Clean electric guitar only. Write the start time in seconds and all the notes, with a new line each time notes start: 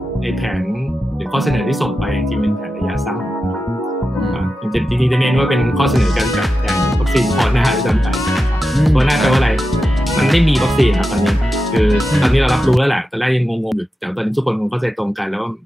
0.15 muted clean electric guitar stroke
0.29 muted clean electric guitar stroke
0.87 muted clean electric guitar stroke
1.01 muted clean electric guitar stroke
1.25 D4 F#4 B4
1.60 D4 F#4 B4
2.08 muted clean electric guitar stroke
2.22 muted clean electric guitar stroke
2.81 muted clean electric guitar stroke
2.94 muted clean electric guitar stroke
3.19 E4 G#4 A#4
3.53 E4 G#4 A#4
4.02 muted clean electric guitar stroke
4.16 muted clean electric guitar stroke
4.75 muted clean electric guitar stroke
4.88 muted clean electric guitar stroke
5.12 D4 F#4 B4
5.47 D4 F#4 B4
5.95 E4 B4 C#5 D#5
6.33 E4 B4 C#5 D#5
6.57 muted clean electric guitar stroke
6.68 E4 B4 C#5 D#5
7.06 F#4 G#4 A#4 E5
7.30 muted clean electric guitar stroke
7.54 F#4 G#4 A#4 E5
7.89 D#4 A#4 B4 C#5
8.27 D#4 A#4 B4 C#5
8.51 muted clean electric guitar stroke
8.62 D#4 A#4 B4 C#5
9.00 F#4 A4 B4 D5
9.24 muted clean electric guitar stroke
9.48 F#4 A4 B4 D5
9.83 E4 B4 C#5 D#5
10.20 E4 B4 C#5 F#5
10.45 muted clean electric guitar stroke
10.55 E4 B4 C#5 D#5
10.93 F#4 G#4 A#4 E5
11.17 muted clean electric guitar stroke
11.41 F#4 G#4 A#4 E5
11.76 D#4 A#4 B4 C#5
12.14 D#4 A#4 B4 C#5
12.38 muted clean electric guitar stroke
12.49 D#4 A#4 B4 C#5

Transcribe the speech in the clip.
ในแผนหรือข้อเสนอที่ส่งไปจริงๆเป็นแผนระยะสั้นนะครับจริงๆจริงๆจะเน้นว่าเป็นข้อเสนอการแบบแผนวัคซีนเฉพาะหน้าด้วยซ้ำไปนะครับเฉพาะหน้าแปลว่าอะไรมันไม่มีวัคซีนครับตอนนี้คือตอนนี้เรารับรู้แล้วแหละตอนแรกยังงงๆอยู่แต่ตอนนี้ทุกคนคงเข้าใจตรงกัน แล้วว่า